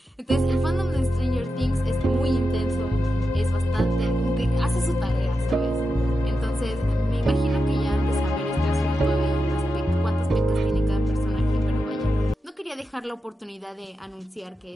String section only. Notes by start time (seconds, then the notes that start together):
0.31 F3 G#3 C5
3.79 C#3 A#3
7.26 C#4 D#4 F4 G#4
10.31 G#3 A#3 C4